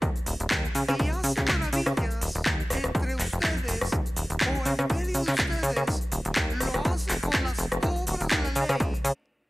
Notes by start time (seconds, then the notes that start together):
0.02 D#2, kick, closed hi-hat, shaker
0.16 D#1, closed hi-hat, shaker
0.26 D#1, open hi-hat, shaker
0.40 D#1, closed hi-hat, shaker
0.51 D#2, kick, clap, closed hi-hat, shaker
0.65 shaker
0.75 C#3, open hi-hat, shaker
0.88 C#3, cross-stick, closed hi-hat, shaker
0.99 C#2, kick, closed hi-hat, shaker
1.13 C#3, closed hi-hat, shaker
1.24 C#3, open hi-hat, shaker
1.37 C#3, kick, clap, closed hi-hat, shaker
1.48 C#2, kick, clap, closed hi-hat, shaker
1.62 closed hi-hat, shaker
1.73 C#3, open hi-hat, shaker
1.86 C#3, cross-stick, closed hi-hat, shaker
1.97 D#2, kick, closed hi-hat, shaker
2.11 closed hi-hat, shaker
2.21 D#1, open hi-hat, shaker
2.35 D#1, closed hi-hat, shaker
2.46 D#2, kick, clap, closed hi-hat, shaker
2.60 shaker
2.70 D#1, cross-stick, open hi-hat, shaker
2.84 D#1, cross-stick, closed hi-hat, shaker
2.95 F2, kick, closed hi-hat, shaker
3.09 shaker
3.19 F1, clap, open hi-hat, shaker
3.33 F1, closed hi-hat, shaker
3.43 F2, kick, clap, closed hi-hat, shaker
3.57 closed hi-hat, shaker
3.68 F1, open hi-hat, shaker
3.81 F1, cross-stick, closed hi-hat, shaker
3.92 D#2, kick, closed hi-hat, shaker
4.06 D#1, closed hi-hat, shaker
4.16 D#1, open hi-hat, shaker
4.30 D#1, closed hi-hat, shaker
4.41 D#2, kick, clap, closed hi-hat, shaker
4.55 shaker
4.65 C#3, open hi-hat, shaker
4.79 C#3, cross-stick, closed hi-hat, shaker
4.90 C#2, kick, closed hi-hat, shaker
5.04 C#3, shaker
5.14 C#3, open hi-hat, shaker
5.28 C#3, clap, closed hi-hat, shaker
5.38 C#2, kick, clap, closed hi-hat, shaker
5.52 closed hi-hat, shaker
5.63 C#3, open hi-hat, shaker
5.76 C#3, cross-stick, closed hi-hat, shaker
5.87 D#2, kick, closed hi-hat, shaker
6.01 closed hi-hat, shaker
6.12 D#1, open hi-hat, shaker
6.25 D#1, closed hi-hat, shaker
6.36 D#2, kick, clap, closed hi-hat, shaker
6.50 shaker
6.60 D#1, cross-stick, open hi-hat, shaker
6.74 D#1, cross-stick, closed hi-hat, shaker
6.85 F2, kick, closed hi-hat, shaker
6.99 shaker
7.09 F1, clap, open hi-hat, shaker
7.23 F1, closed hi-hat, shaker
7.33 F2, kick, clap, closed hi-hat, shaker
7.47 closed hi-hat, shaker
7.58 F1, open hi-hat, shaker
7.72 F1, cross-stick, closed hi-hat, shaker
7.83 D#2, kick, closed hi-hat, shaker
7.96 D#1, closed hi-hat, shaker
8.07 D#1, open hi-hat, shaker
8.21 D#1, closed hi-hat, shaker
8.31 kick, clap, closed hi-hat, shaker
8.45 closed hi-hat, shaker
8.55 C#3, open hi-hat, shaker
8.69 C#3, cross-stick, closed hi-hat, shaker
8.80 C#2, kick, closed hi-hat, shaker
8.94 C#3, shaker
9.04 C#3, open hi-hat, shaker